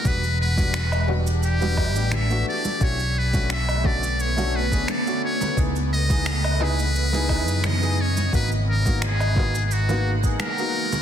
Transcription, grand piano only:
X:1
M:4/4
L:1/16
Q:"Swing 16ths" 1/4=87
K:Bmix
V:1 name="Grand piano"
[=G,B,=DF] z2 [G,B,DF] z2 [G,B,DF] z2 [G,B,DF] z [G,B,D=G]2 [A,B,DF]3 | [A,C=DF] z2 [A,CDF] z2 [A,CDF] z2 [A,CDF] z [A,CDG]2 [A,CDF]3 | [B,DEG] z2 [B,DEG] z2 [B,DEG] z2 [B,DEG] [B,DEG]3 [B,DEG] z2 | [^A,B,DF] z2 [A,B,DF] z2 [A,B,DF] z2 [A,B,DF] z [A,B,DG]2 [A,B,DF]3 |]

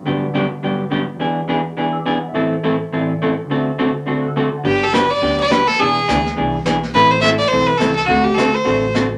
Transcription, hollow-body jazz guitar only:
X:1
M:4/4
L:1/8
Q:"Swing" 1/4=209
K:G
V:1 name="Hollow-body jazz guitar"
[G,,D,F,B,DG] z [G,,D,F,B,DG] z [G,,D,F,B,DG] z [G,,D,F,B,DG] z | [E,B,D^G] z [E,B,DG] z [E,B,DG] z [E,B,DG] z | [A,,E,A,CEA] z [A,,E,A,CEA] z [A,,E,A,CEA] z [A,,E,A,CEA] z | [D,A,CFA] z [D,A,CFA] z [D,A,CFA] z [D,A,CFA] z |
[D,F,B,DG] z [D,F,B,DG] z [D,F,B,DG] z [D,F,B,DG] z | [E,B,D^G] z [E,B,DG] z [E,B,DG] z [E,B,DG] z | [E,A,CEA] z [E,A,CEA] z [E,A,CEA] z [E,A,CEA] z | [D,A,CFA] z [D,A,CFA] z [D,A,CFA] z [D,A,CFA] z |]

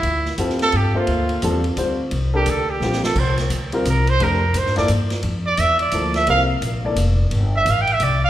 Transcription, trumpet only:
X:1
M:3/4
L:1/8
Q:"Swing" 1/4=173
K:Gdor
V:1 name="Trumpet"
E2 z A G F- | F2 z4 | z G A G2 A | c z3 B c |
B2 c d z2 | z d e d2 e | f z4 z | z e (3f g e d f |]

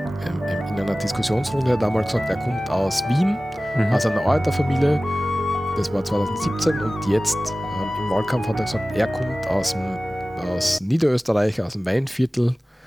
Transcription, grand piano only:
X:1
M:6/8
L:1/16
Q:3/8=57
K:D
V:1 name="Grand piano"
[G,,,G,,] D, A, D F B B,,, F,, A, D E c | D,, A,, A, E F d A d A F E A, | [K:F#mix] [F,,,F,,] C, A, F G A G f A G F A, | [G,,,G,,] D, D F G B d f d G F D |
B,,, F,, D F A c A F A F D F,, |]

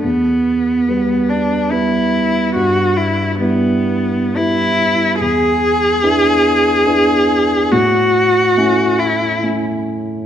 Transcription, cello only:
X:1
M:3/4
L:1/8
Q:1/4=71
K:Edor
V:1 name="Cello"
B,3 D E2 | F E B,2 E2 | ^G6 | F3 E z2 |]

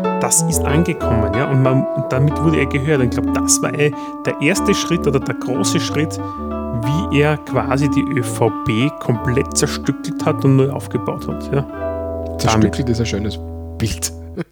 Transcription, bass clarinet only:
X:1
M:7/8
L:1/16
Q:1/4=93
K:Edor
V:1 name="Bass clarinet" clef=bass
F,2 E, E,,2 z E,,2 z4 z F,, | E,,4 E,,4 B,,2 z4 | D,, z D,,2 z2 A,,2 G,,3 D,,3 | E,,4 E,,4 A,,2 z4 |
E,,2 D,,2 z2 A,,2 G,,3 D,,3 | E,,12- E,,2 |]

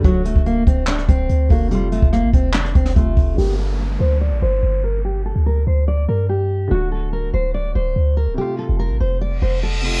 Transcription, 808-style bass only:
X:1
M:4/4
L:1/16
Q:1/4=144
K:Gm
V:1 name="808-style bass" clef=bass
D,,,3 D,,,3 D,,,4 D,,,2 D,,2 F,,,2- | F,,,3 F,,,2 A,,, F,,,4 F,,,2 F,,,2 F,,,2 | G,,,6 D,,3 B,,, G,,,2 G,,,4- | G,,,3 D,,3 D,,4 G,,6 |
D,,,6 D,,,4 D,,,2 D,,3 C,,, | z3 F,,,2 A,,, F,,,4 F,,,6 |]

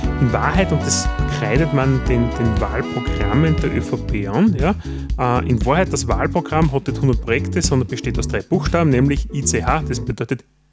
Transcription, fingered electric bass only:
X:1
M:4/4
L:1/16
Q:1/4=118
K:A
V:1 name="Fingered electric bass" clef=bass
D,,2 D,,2 E,,2 F,,2 z D,, D,2 D, z D,, B,,, | C,,3 E,, C,,2 z2 E,, F,, E,, E,, E, E,, z G,,, | A,,,2 z A,, E,,2 C,,2 z2 E,,2 z C,, F,,, E,,, | F,,,2 z F,,, z2 A,,,2 z F,,, F,,2 F,,2 z B,,, |
D,,2 z D, F,,2 D,,2 z2 E,,2 z D,, A,,, B,,, |]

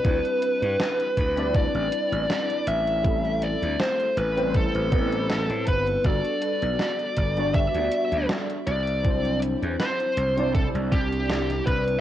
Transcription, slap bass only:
X:1
M:4/4
L:1/16
Q:"Swing 16ths" 1/4=80
K:Clyd
V:1 name="Slap bass" clef=bass
D,, z2 G,, z2 D,,3 A,,, z A,,, z2 A,,,2- | A,,,3 D,, z2 A,,,3 A,,, A,,,3 A,, G,,,2 | G,,, z2 B,,, z2 G,,,3 D,, z D,, z2 C,,2- | C,,3 E,, z2 C,,3 C,, C,,4 C,,2 |]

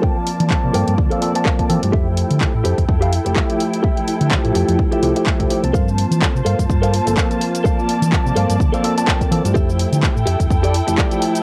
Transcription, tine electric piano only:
X:1
M:4/4
L:1/16
Q:"Swing 16ths" 1/4=126
K:Gdor
V:1 name="Tine electric piano"
[F,B,Ca]4 [F,B,Ca]4- [F,B,Ca] [F,B,CA] [F,B,CA] [F,B,Ca]3 [F,B,CA] [F,A,EG]- | [F,A,EG]4 [F,A,EG] z6 [F,A,EG] [F,E] [F,A,G]3- | [F,A,G]4 [F,A,EG]4- [F,A,EG] [F,A,EG] [F,A,EG] [F,A,EG]3 [F,A,EG] [F,B,Ca]- | [F,B,Ca]4 [F,B,CA] z6 [F,B,CA] A [F,B,Ca]3- |
[F,B,Ca]4 [F,B,Ca]4- [F,B,Ca] [F,B,CA] [F,B,CA] [F,B,Ca]3 [F,B,CA] [F,A,EG]- | [F,A,EG]4 [F,A,EG] z6 [F,A,EG] [F,A,EG] [F,A,EG]3 |]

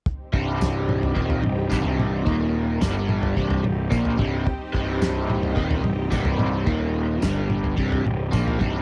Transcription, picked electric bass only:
X:1
M:4/4
L:1/8
Q:1/4=109
K:Cm
V:1 name="Picked electric bass" clef=bass
z C,,,3 E,,, C,,, C,,,2 | E,,,2 G,,,2 C,,, C,,, B,,, C,,, | z C,,,3 E,,, C,,, C,,,2 | E,,,2 G,,,2 C,,, C,,, B,,, C,,, |]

